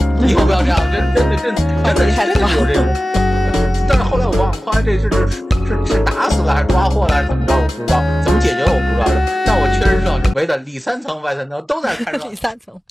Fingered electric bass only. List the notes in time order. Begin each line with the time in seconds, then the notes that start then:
0.00 C#2
0.39 C2
0.78 C#2
0.99 C2
1.19 C#2
1.58 D#2
1.98 C#2
2.36 C2
2.77 C#2
3.16 F#1
3.56 F1
3.94 F#1
4.15 F1
4.34 F#1
4.73 G#1
5.13 F#1
5.52 F1
5.92 G#1
6.31 C#2
6.70 C2
7.10 C#2
7.30 C2
7.50 C#2
7.89 D#2
8.29 C#2
8.67 C2
9.07 C#2
9.47 F#1
9.86 F1
10.26 F#1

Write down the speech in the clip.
以后不要这样，真真的真的真的真的是有这种。嗯， 但是后来我忘了，后来这是是是是是打死了还是抓获了还是怎么着？我不知道怎么解决的，我不知道。但我确实知道是围的里三层外三层都在看热闹第，三层。